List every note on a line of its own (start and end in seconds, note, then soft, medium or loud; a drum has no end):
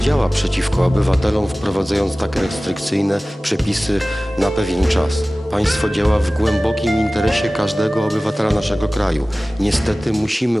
0.00 0.68 G1 medium
0.00 1.08 A3 medium
0.00 1.09 E4 medium
0.00 1.08 F4 medium
0.00 1.08 A4 medium
0.32 closed hi-hat medium
0.72 1.10 C2 medium
0.72 kick medium
0.72 closed hi-hat soft
1.12 2.32 D2 medium
1.12 6.00 A3 medium
1.12 6.00 C4 medium
1.12 6.00 E4 medium
1.12 6.00 F#4 medium
1.12 kick medium
1.12 closed hi-hat medium
1.54 closed hi-hat medium
1.95 closed hi-hat soft
2.35 3.55 D3 medium
2.35 snare loud
2.35 closed hi-hat medium
2.77 closed hi-hat medium
3.19 closed hi-hat medium
3.59 4.78 A1 medium
3.59 kick medium
3.59 closed hi-hat medium
4.00 4.40 C5 medium
4.00 closed hi-hat medium
4.41 5.60 A4 medium
4.41 closed hi-hat medium
4.80 5.59 D2 medium
4.80 closed hi-hat medium
4.84 snare medium
5.23 closed hi-hat medium
5.64 6.01 D2 medium
5.64 6.44 C5 medium
5.64 kick medium
5.64 closed hi-hat soft
6.04 7.23 D2 medium
6.04 10.29 E3 medium
6.04 10.29 A3 medium
6.04 10.29 C4 medium
6.04 10.29 F#4 medium
6.04 kick medium
6.04 closed hi-hat medium
6.46 6.86 D5 medium
6.46 closed hi-hat medium
6.86 7.26 F5 medium
6.86 closed hi-hat medium
7.26 8.45 D3 medium
7.26 8.87 D5 medium
7.26 snare loud
7.26 closed hi-hat medium
7.69 closed hi-hat medium
8.10 closed hi-hat medium
8.50 9.69 A1 medium
8.50 kick medium
8.50 closed hi-hat medium
8.92 closed hi-hat medium
9.32 snare soft
9.32 closed hi-hat medium
9.72 10.29 D2 medium
9.72 snare medium
9.72 closed hi-hat medium
10.14 closed hi-hat medium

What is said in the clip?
działa przeciwko obywatelom, wprowadzając tak restrykcyjne przepisy na pewien czas. Państwo działa w głębokim interesie każdego obywatela naszego kraju. Niestety musimy